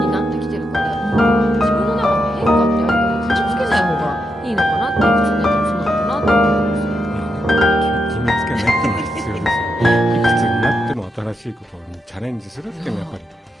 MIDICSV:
0, 0, Header, 1, 2, 480
1, 0, Start_track
1, 0, Key_signature, -3, "major"
1, 0, Tempo, 894188
1, 875, Tempo, 851064
1, 1357, Time_signature, 6, 3, 24, 8
1, 3275, Tempo, 816327
1, 4235, Tempo, 786370
1, 6321, End_track
2, 0, Start_track
2, 0, Title_t, "Upright piano"
2, 0, Program_c, 0, 0
2, 0, Note_on_c, 0, 39, 55
2, 0, Note_on_c, 0, 51, 49
2, 0, Note_on_c, 0, 59, 46
2, 0, Note_on_c, 0, 68, 44
2, 0, Note_on_c, 0, 80, 69
2, 0, Note_on_c, 0, 87, 72
2, 0, Note_on_c, 0, 92, 90
2, 22, Control_c, 0, 64, 127
2, 383, Note_off_c, 0, 80, 0
2, 383, Note_off_c, 0, 87, 0
2, 400, Note_on_c, 0, 91, 81
2, 401, Note_off_c, 0, 92, 0
2, 405, Note_on_c, 0, 79, 62
2, 600, Note_off_c, 0, 39, 0
2, 604, Note_on_c, 0, 38, 57
2, 607, Note_off_c, 0, 51, 0
2, 610, Note_off_c, 0, 59, 0
2, 616, Note_off_c, 0, 68, 0
2, 616, Note_on_c, 0, 56, 47
2, 625, Note_off_c, 0, 79, 0
2, 627, Note_on_c, 0, 58, 48
2, 635, Note_on_c, 0, 70, 45
2, 635, Note_on_c, 0, 89, 90
2, 639, Note_off_c, 0, 91, 0
2, 640, Note_on_c, 0, 77, 68
2, 640, Note_on_c, 0, 86, 69
2, 651, Control_c, 0, 64, 0
2, 739, Control_c, 0, 64, 127
2, 856, Note_off_c, 0, 86, 0
2, 857, Note_off_c, 0, 77, 0
2, 863, Note_on_c, 0, 87, 90
2, 867, Note_on_c, 0, 75, 70
2, 870, Note_off_c, 0, 89, 0
2, 1095, Note_off_c, 0, 75, 0
2, 1104, Note_on_c, 0, 86, 89
2, 1110, Note_off_c, 0, 87, 0
2, 1111, Note_on_c, 0, 74, 70
2, 1315, Note_off_c, 0, 38, 0
2, 1320, Note_on_c, 0, 39, 54
2, 1321, Note_off_c, 0, 56, 0
2, 1327, Note_off_c, 0, 58, 0
2, 1329, Note_on_c, 0, 55, 48
2, 1332, Note_off_c, 0, 70, 0
2, 1338, Note_off_c, 0, 74, 0
2, 1340, Note_on_c, 0, 58, 48
2, 1346, Note_on_c, 0, 87, 98
2, 1351, Note_off_c, 0, 86, 0
2, 1351, Note_on_c, 0, 70, 48
2, 1356, Note_on_c, 0, 75, 68
2, 1357, Note_on_c, 0, 82, 66
2, 1366, Control_c, 0, 64, 0
2, 1467, Control_c, 0, 64, 127
2, 1576, Note_off_c, 0, 75, 0
2, 1577, Note_off_c, 0, 82, 0
2, 1585, Note_on_c, 0, 89, 99
2, 1588, Note_off_c, 0, 87, 0
2, 1593, Note_on_c, 0, 77, 73
2, 1810, Note_off_c, 0, 77, 0
2, 1816, Note_on_c, 0, 91, 87
2, 1821, Note_on_c, 0, 79, 69
2, 1822, Note_off_c, 0, 89, 0
2, 2044, Note_off_c, 0, 79, 0
2, 2052, Note_on_c, 0, 92, 97
2, 2058, Note_off_c, 0, 91, 0
2, 2058, Note_on_c, 0, 80, 77
2, 2525, Note_off_c, 0, 80, 0
2, 2539, Note_on_c, 0, 91, 98
2, 2545, Note_off_c, 0, 92, 0
2, 2545, Note_on_c, 0, 79, 75
2, 2745, Note_off_c, 0, 39, 0
2, 2754, Note_on_c, 0, 39, 59
2, 2759, Note_off_c, 0, 55, 0
2, 2764, Note_off_c, 0, 58, 0
2, 2766, Note_on_c, 0, 56, 49
2, 2770, Note_off_c, 0, 70, 0
2, 2775, Note_on_c, 0, 62, 49
2, 2776, Note_off_c, 0, 79, 0
2, 2784, Note_on_c, 0, 89, 92
2, 2787, Note_on_c, 0, 70, 47
2, 2790, Note_off_c, 0, 91, 0
2, 2792, Note_on_c, 0, 77, 74
2, 2793, Note_on_c, 0, 86, 72
2, 2804, Control_c, 0, 64, 0
2, 2884, Control_c, 0, 64, 127
2, 3017, Note_off_c, 0, 86, 0
2, 3018, Note_off_c, 0, 77, 0
2, 3025, Note_on_c, 0, 86, 96
2, 3031, Note_off_c, 0, 89, 0
2, 3035, Note_on_c, 0, 74, 73
2, 3255, Note_off_c, 0, 74, 0
2, 3263, Note_on_c, 0, 87, 82
2, 3267, Note_off_c, 0, 86, 0
2, 3271, Note_on_c, 0, 75, 69
2, 3466, Note_off_c, 0, 39, 0
2, 3475, Note_on_c, 0, 39, 61
2, 3477, Note_off_c, 0, 56, 0
2, 3482, Note_off_c, 0, 62, 0
2, 3486, Note_on_c, 0, 56, 51
2, 3489, Note_off_c, 0, 70, 0
2, 3497, Note_on_c, 0, 62, 55
2, 3498, Note_off_c, 0, 75, 0
2, 3505, Note_on_c, 0, 89, 99
2, 3507, Note_on_c, 0, 70, 53
2, 3509, Note_on_c, 0, 77, 78
2, 3511, Note_off_c, 0, 87, 0
2, 3513, Note_on_c, 0, 86, 78
2, 4180, Note_off_c, 0, 39, 0
2, 4189, Note_on_c, 0, 39, 61
2, 4196, Note_off_c, 0, 56, 0
2, 4201, Note_on_c, 0, 55, 49
2, 4202, Note_off_c, 0, 62, 0
2, 4206, Note_off_c, 0, 77, 0
2, 4207, Note_off_c, 0, 70, 0
2, 4208, Note_off_c, 0, 86, 0
2, 4212, Note_on_c, 0, 63, 52
2, 4219, Note_on_c, 0, 91, 102
2, 4221, Note_on_c, 0, 70, 51
2, 4228, Note_off_c, 0, 89, 0
2, 4242, Control_c, 0, 64, 0
2, 4264, Note_off_c, 0, 91, 0
2, 4271, Note_on_c, 0, 89, 85
2, 4293, Note_on_c, 0, 91, 107
2, 4300, Note_on_c, 0, 79, 74
2, 4309, Note_off_c, 0, 89, 0
2, 4329, Control_c, 0, 64, 127
2, 4688, Note_off_c, 0, 79, 0
2, 4701, Note_on_c, 0, 94, 99
2, 4707, Note_on_c, 0, 82, 75
2, 4708, Note_off_c, 0, 91, 0
2, 4936, Note_off_c, 0, 82, 0
2, 4939, Note_on_c, 0, 96, 104
2, 4947, Note_on_c, 0, 84, 78
2, 4950, Note_off_c, 0, 94, 0
2, 5404, Note_off_c, 0, 84, 0
2, 5420, Note_on_c, 0, 94, 94
2, 5424, Note_off_c, 0, 96, 0
2, 5428, Note_on_c, 0, 82, 75
2, 5623, Note_off_c, 0, 39, 0
2, 5627, Note_on_c, 0, 46, 62
2, 5629, Note_off_c, 0, 55, 0
2, 5634, Note_off_c, 0, 63, 0
2, 5638, Note_on_c, 0, 53, 50
2, 5639, Note_off_c, 0, 70, 0
2, 5650, Note_off_c, 0, 82, 0
2, 5652, Note_on_c, 0, 62, 48
2, 5658, Note_on_c, 0, 92, 104
2, 5662, Note_on_c, 0, 70, 50
2, 5663, Note_off_c, 0, 94, 0
2, 5667, Note_on_c, 0, 80, 71
2, 5679, Control_c, 0, 64, 0
2, 5771, Control_c, 0, 64, 127
2, 5887, Note_off_c, 0, 80, 0
2, 5898, Note_on_c, 0, 91, 102
2, 5899, Note_off_c, 0, 92, 0
2, 5904, Note_on_c, 0, 79, 77
2, 6128, Note_off_c, 0, 79, 0
2, 6134, Note_on_c, 0, 92, 90
2, 6138, Note_on_c, 0, 80, 63
2, 6142, Note_off_c, 0, 91, 0
2, 6321, Note_off_c, 0, 46, 0
2, 6321, Note_off_c, 0, 53, 0
2, 6321, Note_off_c, 0, 62, 0
2, 6321, Note_off_c, 0, 70, 0
2, 6321, Note_off_c, 0, 80, 0
2, 6321, Note_off_c, 0, 92, 0
2, 6321, End_track
0, 0, End_of_file